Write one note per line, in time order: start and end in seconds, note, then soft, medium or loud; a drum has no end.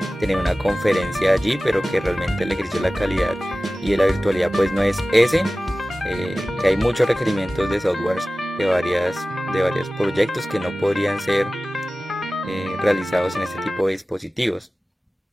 0.00 0.10 C3 medium
0.00 0.47 D#3 medium
0.00 0.28 A#3 medium
0.00 0.28 D4 medium
0.00 0.94 G4 medium
0.00 0.12 C5 medium
0.00 snare medium
0.00 closed hi-hat medium
0.12 0.34 A#4 medium
0.24 0.47 C3 medium
0.24 kick medium
0.24 closed hi-hat medium
0.34 0.46 C2 medium
0.34 0.47 D5 medium
0.46 0.57 C2 medium
0.46 1.84 D#3 medium
0.46 0.68 A#4 medium
0.46 kick loud
0.46 closed hi-hat medium
0.68 1.00 G2 medium
0.68 1.17 A#3 medium
0.68 0.91 C5 medium
0.68 closed hi-hat medium
0.92 1.39 F4 medium
0.92 1.02 D5 medium
0.92 snare loud
0.92 closed hi-hat medium
1.02 1.14 C3 medium
1.02 1.14 C5 medium
1.15 1.36 C2 medium
1.15 2.11 A#3 soft
1.15 1.37 D5 medium
1.15 closed hi-hat medium
1.36 1.50 A#4 medium
1.36 kick medium
1.36 closed hi-hat medium
1.42 3.00 G4 medium
1.50 1.61 C5 medium
1.60 2.11 D4 medium
1.60 1.72 D5 medium
1.60 closed hi-hat medium
1.71 1.92 C3 medium
1.71 1.84 C5 medium
1.83 2.52 D#3 medium
1.83 1.95 A#4 medium
1.83 snare loud
1.83 closed hi-hat medium
1.95 2.17 G4 medium
2.05 2.27 C3 medium
2.05 kick medium
2.05 closed hi-hat soft
2.18 2.27 C2 medium
2.18 2.27 C5 medium
2.28 2.38 G1 medium
2.28 4.07 G2 medium
2.28 2.39 F5 medium
2.28 kick medium
2.28 closed hi-hat medium
2.39 2.51 G5 medium
2.51 2.82 D2 medium
2.51 3.85 G3 medium
2.51 2.62 A#4 medium
2.51 closed hi-hat soft
2.62 2.72 C5 medium
2.72 2.83 D5 medium
2.72 snare medium
2.72 closed hi-hat medium
2.78 3.21 A#3 medium
2.84 2.94 G2 medium
2.84 2.95 A#4 medium
2.95 3.16 G1 medium
2.95 3.05 D5 medium
2.95 closed hi-hat medium
3.00 3.42 F4 medium
3.06 3.18 A#4 medium
3.17 3.30 D5 medium
3.17 kick medium
3.17 closed hi-hat medium
3.21 4.53 A#3 medium
3.29 3.41 A#4 medium
3.41 4.75 F4 medium
3.41 3.53 G4 medium
3.41 closed hi-hat medium
3.51 3.73 G2 medium
3.51 3.77 C5 medium
3.63 3.75 C4 medium
3.63 snare medium
3.63 closed hi-hat medium
3.75 4.09 D4 soft
3.75 3.99 A#4 medium
3.85 4.30 G3 medium
3.85 kick medium
3.85 closed hi-hat medium
3.99 4.09 G1 medium
3.99 4.10 D5 medium
4.08 4.20 G1 loud
4.08 5.64 G2 medium
4.08 4.31 A#4 medium
4.08 kick loud
4.08 closed hi-hat medium
4.31 4.63 D2 medium
4.31 5.89 G3 medium
4.31 4.54 C5 medium
4.31 closed hi-hat medium
4.53 4.98 A#3 medium
4.53 4.65 D5 medium
4.53 snare loud
4.53 closed hi-hat medium
4.66 4.76 G2 medium
4.66 4.78 C5 medium
4.76 4.98 G1 medium
4.76 5.21 F4 medium
4.76 5.00 D5 medium
4.76 closed hi-hat medium
4.98 5.69 A#3 medium
4.98 5.11 A#4 medium
4.98 kick medium
4.98 closed hi-hat medium
5.09 5.22 C5 medium
5.22 5.68 F4 medium
5.22 5.34 D5 medium
5.22 closed hi-hat medium
5.34 5.55 G2 medium
5.34 5.46 C5 medium
5.44 5.69 D4 medium
5.44 5.57 A#4 medium
5.44 snare loud
5.44 closed hi-hat medium
5.57 5.79 G4 medium
5.66 6.09 C2 medium
5.66 5.90 C3 medium
5.66 kick medium
5.66 closed hi-hat soft
5.80 5.90 C5 medium
5.89 7.24 D#3 medium
5.89 6.01 F5 medium
5.89 closed hi-hat medium
6.01 6.13 G5 medium
6.13 6.44 G2 medium
6.13 6.57 A#3 medium
6.13 6.25 A#4 medium
6.13 closed hi-hat soft
6.25 6.38 C5 medium
6.36 6.80 F4 medium
6.36 6.48 D5 medium
6.36 snare medium
6.36 closed hi-hat medium
6.47 6.57 C3 medium
6.47 6.59 A#4 medium
6.57 6.78 C2 medium
6.57 6.70 G#3 medium
6.57 6.70 D5 medium
6.57 closed hi-hat medium
6.70 7.49 A#3 soft
6.70 6.82 A#4 medium
6.80 8.18 G4 medium
6.80 6.93 D5 medium
6.80 kick medium
6.80 closed hi-hat medium
6.93 7.04 A#4 medium
7.03 7.51 D4 medium
7.03 7.15 G4 medium
7.03 closed hi-hat medium
7.14 7.35 C3 medium
7.14 7.37 C5 medium
7.25 7.69 D#3 medium
7.25 snare medium
7.25 closed hi-hat medium
7.37 7.60 A#4 medium
7.48 7.71 C3 medium
7.48 kick medium
7.48 closed hi-hat medium
7.59 7.70 C2 medium
7.59 7.72 D5 medium
7.70 9.06 D#3 medium
7.70 7.94 A#4 medium
7.94 8.40 A#3 medium
7.94 8.17 C5 medium
8.17 8.63 F4 medium
8.17 8.27 D5 medium
8.27 8.38 C5 medium
8.39 9.28 A#3 medium
8.39 8.60 D5 medium
8.60 9.28 G4 medium
8.60 8.71 A#4 medium
8.71 8.82 C5 medium
8.83 9.27 D4 medium
8.83 8.94 D5 medium
8.95 9.06 C5 medium
9.06 10.18 D#3 medium
9.06 9.18 A#4 medium
9.16 9.40 G4 medium
9.30 9.50 C3 medium
9.37 9.50 C5 medium
9.48 9.73 G4 medium
9.52 10.20 C3 medium
9.71 11.09 G4 medium
9.71 9.82 C5 medium
9.82 9.91 A#4 medium
9.91 10.04 G4 medium
9.98 10.84 D4 medium
10.04 10.28 A#4 medium
10.19 11.99 D#3 medium
10.29 10.38 C5 medium
10.39 10.50 A#4 medium
10.44 11.30 A#3 medium
10.50 10.62 G4 medium
10.62 11.30 G2 medium
10.62 10.84 A#4 medium
10.84 11.29 D4 medium
10.84 10.95 G4 medium
10.96 11.08 C5 medium
11.08 11.18 G4 medium
11.08 11.29 A#4 medium
11.18 11.29 A#4 medium
11.29 11.98 C3 medium
11.29 11.53 G4 medium
11.53 11.64 F4 medium
11.53 11.64 A#4 medium
11.64 12.88 G4 soft
11.64 11.74 G4 medium
11.75 11.88 C4 medium
11.75 11.88 C5 medium
11.88 12.67 D4 soft
11.88 12.11 A#4 medium
12.00 13.57 D#3 medium
12.10 12.21 G#4 medium
12.22 12.87 A#3 medium
12.22 12.31 A#4 medium
12.32 12.43 D#5 medium
12.43 12.87 G2 medium
12.43 12.66 C5 medium
12.66 12.87 D4 medium
12.66 12.78 D5 medium
12.79 12.90 G4 medium
12.89 13.81 F2 medium
12.89 13.01 C5 medium
13.01 13.11 A4 medium
13.12 13.24 F4 medium
13.12 13.35 A4 medium
13.24 13.81 G4 medium
13.34 13.81 D#4 medium
13.34 13.46 D5 medium
13.46 13.57 C5 medium
13.58 13.81 F3 medium
13.58 13.69 A4 medium
13.67 13.81 C5 medium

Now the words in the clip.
tener una conferencia allí, pero que realmente el ejercicio de la calidad y de la virtualidad pues no es ese, eh, que hay muchos requerimientos de softwares de varias de varios proyectos que no podrían ser eh, realizados en este tipo de dispositivos.